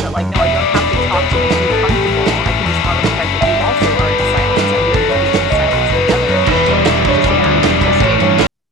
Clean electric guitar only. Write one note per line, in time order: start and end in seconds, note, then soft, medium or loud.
0.39 0.57 E5 medium
0.59 0.96 D5 loud
0.97 1.02 B4 medium
1.14 1.19 C#5 medium
1.33 1.72 B4 medium
1.70 1.88 A4 medium
1.90 2.25 G4 medium
3.41 3.59 E5 medium
3.60 3.95 D5 loud
3.95 4.32 B4 medium
4.33 4.50 B4 medium
4.51 4.71 B4 medium
4.72 4.94 B4 medium
4.91 5.13 A4 medium
5.10 5.50 C#5 medium
5.50 6.24 D#5 medium
5.93 6.31 B4 medium
6.32 6.50 C#5 medium
6.51 6.71 B4 medium
6.71 7.08 D5 medium
7.08 7.26 C#5 medium
7.28 7.79 D5 loud
7.86 8.03 D5 loud
8.03 8.20 C#5 loud
8.21 8.47 C#5 loud